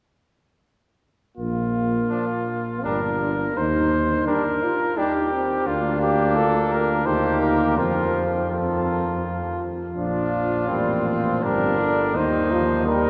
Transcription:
1.37 1.98 A#1 soft
1.37 2.86 A#3 soft
1.37 2.81 F4 medium
2.09 2.26 F3 soft
2.09 2.25 D4 soft
2.84 3.45 G1 soft
2.84 3.00 G3 soft
2.84 3.00 D4 soft
2.84 3.56 D4 soft
2.84 3.59 A#4 medium
3.56 4.16 D#2 soft
3.56 4.28 D#4 medium
3.56 4.27 C5 medium
4.27 4.43 G3 soft
4.27 4.43 D4 soft
4.27 4.64 D4 soft
4.27 4.99 A#4 medium
4.63 4.99 F4 medium
4.97 5.13 G3 soft
4.97 5.13 D4 soft
4.97 5.32 D#4 soft
4.97 5.69 G4 medium
5.32 5.69 C4 soft
5.66 7.08 D2 medium
5.66 7.02 A#3 medium
5.66 7.02 D4 soft
5.66 6.38 D4 soft
5.66 6.01 F4 medium
6.01 6.38 G4 medium
6.36 7.07 F4 soft
6.36 6.74 A4 medium
6.72 7.07 A#4 medium
7.06 7.80 D#2 soft
7.06 7.80 A#3 soft
7.06 7.80 D#4 soft
7.06 7.79 G4 soft
7.06 7.40 C5 medium
7.41 7.77 A#4 medium
7.77 9.64 F2 soft
7.77 8.50 F3 soft
7.77 9.60 C4 soft
7.77 8.50 F4 soft
7.77 8.24 A#4 medium
8.50 9.61 F3 soft
8.50 9.62 F4 soft
8.50 9.19 A4 soft
9.96 10.70 A#1 soft
9.96 10.70 F3 soft
9.96 10.65 D4 soft
9.96 10.70 D4 soft
9.96 11.40 F4 medium
10.68 11.42 A1 soft
10.68 11.07 G3 soft
10.68 11.42 A#3 soft
10.68 11.45 C4 soft
11.05 11.44 F3 soft
11.43 12.16 G1 soft
11.43 11.81 G3 soft
11.43 11.80 C4 soft
11.43 12.17 D4 soft
11.43 12.18 A#4 medium
11.79 12.16 D3 soft
11.79 12.15 D4 soft
12.15 13.09 D#2 soft
12.15 12.52 D#3 medium
12.15 12.86 D#4 soft
12.15 12.53 D#4 medium
12.15 12.86 C5 medium
12.51 12.87 F3 soft
12.51 12.86 F4 medium
12.86 13.09 G3 soft
12.86 13.09 D#4 soft
12.86 13.09 G4 soft
12.86 13.09 A#4 medium

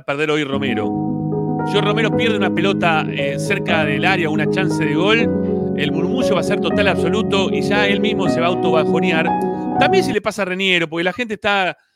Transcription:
0.53 2.09 G#2 soft
0.67 0.88 B3 soft
0.81 0.92 D#4 soft
0.81 0.93 G#4 soft
0.93 1.14 D#3 soft
1.08 1.28 B3 soft
1.20 1.40 D#3 soft
1.33 1.45 D#4 soft
1.33 1.45 G#4 soft
1.47 1.90 B3 soft
1.59 2.13 A#4 medium
1.75 1.95 D#3 soft
1.87 1.99 D#4 soft
1.87 1.99 G#4 soft
2.01 2.14 B3 soft
2.13 3.67 G#2 soft
2.13 3.18 B4 medium
2.28 2.49 G#3 soft
2.41 2.52 D#4 soft
2.41 2.53 G#4 soft
2.55 2.76 D#3 soft
2.68 2.88 G#3 soft
2.81 3.01 D#3 soft
2.94 3.05 D#4 soft
2.94 3.05 G#4 soft
3.07 3.48 G#3 soft
3.18 3.70 C#5 medium
3.34 3.53 D#3 soft
3.45 3.57 D#4 soft
3.45 3.57 G#4 soft
3.58 3.78 G#3 soft
3.68 5.18 G#2 soft
3.68 4.46 D#5 medium
3.82 4.03 D#3 soft
3.96 4.08 D#4 soft
3.96 4.08 G#4 soft
4.09 4.29 G#3 soft
4.22 4.42 D#3 soft
4.35 4.55 G#3 soft
4.46 4.59 D#4 soft
4.46 4.72 G#4 soft
4.59 5.00 D#3 soft
4.70 5.22 A#4 medium
4.84 5.04 G#3 soft
4.95 5.07 D#4 soft
4.95 5.08 G#4 soft
5.08 5.22 D#3 soft
5.19 6.69 F#2 soft
5.19 6.22 B4 medium
5.34 5.55 G#3 soft
5.48 5.59 F#4 soft
5.48 5.60 G#4 soft
5.59 5.80 C#3 soft
5.73 5.93 G#3 soft
5.84 6.05 C#3 soft
5.97 6.09 F#4 soft
5.97 6.10 G#4 soft
6.10 6.51 G#3 soft
6.21 6.73 C#5 medium
6.35 6.56 C#3 soft
6.46 6.59 F#4 soft
6.46 6.59 G#4 soft
6.59 6.80 G#3 soft
6.70 8.22 F#2 soft
6.70 7.74 D#5 medium
6.85 7.06 C#3 soft
6.97 7.10 F#4 soft
6.97 7.10 G#4 soft
7.12 7.33 G#3 soft
7.24 7.45 C#3 soft
7.38 7.58 G#3 soft
7.52 7.63 F#4 soft
7.52 7.63 G#4 soft
7.64 8.04 C#3 soft
7.75 8.01 B4 medium
7.90 8.10 G#3 soft
8.02 8.13 F#4 soft
8.02 8.13 G#4 soft
8.14 8.27 C#3 soft
8.26 9.74 B2 soft
8.26 9.27 D#5 medium
8.38 8.59 B3 soft
8.52 8.64 D#4 soft
8.52 8.64 F#4 soft
8.63 8.84 F#3 soft
8.77 8.98 B3 soft
8.88 9.09 F#3 soft
9.02 9.14 D#4 soft
9.02 9.14 F#4 soft
9.15 9.55 B3 soft
9.27 9.70 G#5 medium
9.41 9.61 F#3 soft
9.53 9.64 D#4 soft
9.53 9.64 F#4 soft
9.66 9.86 B3 soft
9.72 10.14 F#5 medium
9.72 9.78 G#5 soft
9.78 10.14 B2 soft
9.91 10.11 F#3 soft
10.01 10.14 D#4 soft
10.01 10.14 F#4 soft

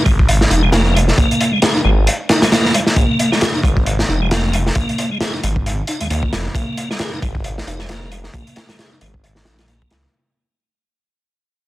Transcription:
0.06 0.45 G#1 loud
0.06 0.11 G#3 medium
0.06 kick medium
0.06 closed hi-hat medium
0.19 kick loud
0.29 closed hi-hat medium
0.41 snare medium
0.50 1.12 F1 loud
0.50 0.62 D#4 medium
0.50 closed hi-hat medium
0.63 0.70 G#3 medium
0.72 0.94 A#3 medium
0.72 snare loud
0.72 closed hi-hat medium
0.95 1.01 G#3 medium
0.95 closed hi-hat medium
1.08 snare soft
1.18 1.26 A#1 loud
1.18 1.52 A#3 medium
1.18 kick loud
1.18 closed hi-hat medium
1.31 closed hi-hat soft
1.41 closed hi-hat medium
1.53 1.60 G#3 medium
1.62 1.74 G#4 medium
1.62 snare loud
1.62 closed hi-hat medium
1.75 1.82 D#4 medium
1.84 2.07 G#1 loud
1.84 1.90 G#3 medium
2.07 closed hi-hat medium
2.29 2.41 D#4 medium
2.29 snare loud
2.29 closed hi-hat medium
2.42 2.49 G#3 medium
2.42 snare loud
2.42 closed hi-hat medium
2.52 2.73 A#3 medium
2.52 snare loud
2.52 closed hi-hat medium
2.65 snare soft
2.74 2.80 G#3 medium
2.74 closed hi-hat medium
2.87 snare soft
2.96 3.04 A#1 loud
2.96 3.31 A#3 medium
2.96 kick loud
2.96 closed hi-hat medium
3.19 closed hi-hat medium
3.32 3.39 G#3 medium
3.32 snare soft
3.41 3.53 G#4 medium
3.41 snare loud
3.41 closed hi-hat medium
3.54 3.61 D#4 medium
3.63 4.02 G#1 loud
3.63 3.70 G#3 medium
3.63 kick medium
3.63 closed hi-hat medium
3.77 kick medium
3.86 closed hi-hat medium
3.99 snare medium
4.08 4.70 F1 loud
4.08 4.21 D#4 medium
4.22 4.29 G#3 medium
4.31 4.53 A#3 medium
4.31 snare loud
4.31 closed hi-hat medium
4.53 4.59 G#3 medium
4.53 closed hi-hat medium
4.66 snare soft
4.75 4.84 A#1 loud
4.75 5.10 A#3 medium
4.75 kick loud
4.75 closed hi-hat medium
4.89 closed hi-hat soft
4.98 closed hi-hat medium
5.11 5.18 G#3 medium
5.21 5.32 G#4 medium
5.21 snare loud
5.21 closed hi-hat medium
5.34 5.41 D#4 medium
5.43 5.82 G#1 loud
5.43 5.49 G#3 medium
5.43 closed hi-hat medium
5.56 kick medium
5.66 closed hi-hat medium
5.87 6.00 D#4 medium
5.87 closed hi-hat medium
6.01 6.08 D#2 soft
6.01 6.08 G#3 medium
6.01 closed hi-hat soft
6.10 6.25 D#2 loud
6.10 6.32 A#3 medium
6.10 closed hi-hat medium
6.23 kick medium
6.33 6.48 F1 medium
6.33 6.38 G#3 medium
6.33 snare loud
6.33 closed hi-hat medium
6.55 6.63 A#1 loud
6.55 6.89 A#3 medium
6.55 kick loud
6.55 closed hi-hat medium
6.77 closed hi-hat medium
6.91 6.97 G#3 medium
6.91 snare soft
6.99 7.12 G#4 medium
6.99 snare loud
6.99 closed hi-hat medium
7.13 7.20 D#4 medium
7.22 7.61 G#1 medium
7.22 7.28 G#3 medium
7.22 kick medium
7.22 closed hi-hat medium
7.35 kick medium
7.44 closed hi-hat medium
7.58 snare medium
7.67 8.28 F1 loud
7.67 7.79 D#4 medium
7.67 closed hi-hat medium
7.79 7.87 G#3 medium
7.79 snare soft
7.89 8.11 A#3 medium
7.89 snare loud
7.89 closed hi-hat medium
8.12 8.17 G#3 medium
8.12 closed hi-hat medium
8.24 snare soft
8.34 8.42 A#1 loud
8.34 8.68 A#3 medium
8.34 kick loud
8.34 closed hi-hat medium
8.47 closed hi-hat soft
8.56 snare loud
8.56 closed hi-hat medium
8.69 8.76 G#3 medium
8.69 snare loud
8.69 closed hi-hat medium
8.79 8.91 G#4 medium
8.79 snare loud
8.79 closed hi-hat medium
8.92 8.99 D#4 medium
9.01 9.48 G#1 loud
9.01 9.07 G#3 medium
9.01 closed hi-hat medium
9.14 kick medium
9.24 closed hi-hat medium
9.36 snare soft
9.45 9.85 A#1 medium
9.45 9.58 D#4 medium
9.45 snare loud
9.45 closed hi-hat medium
9.59 9.66 G#3 medium
9.59 snare medium
9.59 closed hi-hat medium
9.68 9.90 A#3 medium
9.68 closed hi-hat medium
9.82 kick medium
9.91 10.06 C#2 loud
9.91 9.97 G#3 medium
9.91 snare loud
9.91 closed hi-hat medium

